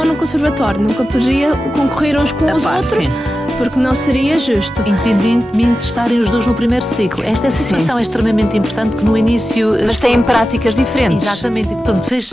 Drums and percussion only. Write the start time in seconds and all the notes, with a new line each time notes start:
0.03 snare, closed hi-hat
0.24 open hi-hat
0.35 snare
0.45 kick, closed hi-hat
0.67 kick, closed hi-hat
0.89 snare, closed hi-hat
1.10 kick, closed hi-hat
1.22 snare
1.32 kick, closed hi-hat
1.53 kick, closed hi-hat
1.75 snare, closed hi-hat
1.96 closed hi-hat
2.08 snare
2.18 kick, closed hi-hat
2.39 kick, closed hi-hat
2.61 snare, closed hi-hat
2.73 snare
2.83 kick, closed hi-hat
3.05 kick, closed hi-hat
3.26 kick, closed hi-hat
3.48 snare, closed hi-hat
3.69 open hi-hat
3.91 kick, closed hi-hat
4.12 kick, closed hi-hat
4.34 snare, closed hi-hat
4.45 snare
4.55 kick, closed hi-hat
4.76 kick, closed hi-hat
4.98 kick, closed hi-hat
5.19 snare, closed hi-hat
5.41 closed hi-hat
5.52 snare
5.63 kick, crash
5.84 kick, closed hi-hat
6.05 snare, closed hi-hat
6.17 snare
6.27 kick, closed hi-hat
6.39 snare
6.48 kick, closed hi-hat
6.69 kick, closed hi-hat
6.91 snare, closed hi-hat
7.13 open hi-hat
7.24 snare
7.34 kick, closed hi-hat
7.56 kick, closed hi-hat
7.77 snare, closed hi-hat
7.89 snare
7.99 closed hi-hat
8.10 snare, closed hi-hat
8.20 kick, closed hi-hat
8.42 kick, closed hi-hat
8.64 snare, closed hi-hat
8.85 closed hi-hat
8.97 snare
9.06 kick, closed hi-hat
9.28 kick, closed hi-hat
9.50 snare, closed hi-hat
9.61 snare
9.71 closed hi-hat
9.83 snare
9.92 kick, closed hi-hat
10.14 kick, closed hi-hat
10.25 closed hi-hat
10.36 snare, closed hi-hat
10.57 kick, open hi-hat
10.68 snare
10.78 kick, closed hi-hat
11.00 kick, closed hi-hat
11.21 snare, closed hi-hat
11.32 snare
11.43 closed hi-hat
11.53 snare, closed hi-hat
11.64 kick, closed hi-hat
11.85 kick, closed hi-hat
11.95 closed hi-hat